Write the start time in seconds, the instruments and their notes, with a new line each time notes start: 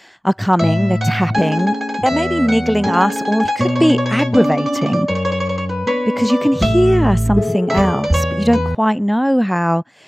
0.59 nylon-string guitar A2, mandolin E5
1.01 mandolin F#5
1.35 nylon-string guitar A3 C#4 G#4, mandolin G#5
1.43 mandolin G#5
1.52 mandolin G#5
1.59 mandolin G#5
1.67 mandolin G#5
1.74 mandolin G#5
1.81 mandolin G#5
1.89 mandolin G#5
1.94 mandolin G#5
2.06 mandolin E5
2.10 nylon-string guitar E2
2.48 mandolin F#5
2.84 nylon-string guitar A3 C#4 G#4, mandolin G#5
2.93 mandolin G#5
3.01 mandolin G#5
3.10 mandolin G#5
3.16 mandolin G#5
3.25 mandolin G#5
3.32 mandolin G#5
3.40 mandolin G#5
3.48 mandolin G#5
3.59 nylon-string guitar B2, mandolin C#5
3.68 mandolin C#5
3.76 mandolin C#5
3.83 mandolin C#5
3.90 mandolin C#5
3.98 mandolin C#5
4.06 mandolin C#5
4.12 mandolin C#5
4.19 mandolin C#5
4.33 nylon-string guitar B3 C#4 D4, mandolin D5
4.44 mandolin D5
4.52 mandolin D5
4.58 mandolin D5
4.66 mandolin D5
4.76 mandolin D5
4.81 mandolin D5
4.86 mandolin D5
4.93 mandolin D5
5.08 nylon-string guitar F#2, mandolin C#5
5.15 mandolin C#5
5.25 mandolin C#5
5.32 mandolin C#5
5.40 mandolin C#5
5.49 mandolin C#5
5.58 mandolin C#5
5.69 mandolin B4
5.86 nylon-string guitar B3 D4, mandolin B4 C#5
6.30 mandolin D5
6.61 upright bass A1, nylon-string guitar A3, mandolin E5
7.36 nylon-string guitar G#4 A4 E5
7.70 mandolin E5
7.76 upright bass E2, mandolin D5
8.04 mandolin D5
8.10 upright bass E2, nylon-string guitar E3
8.14 mandolin C#5
8.53 mandolin B4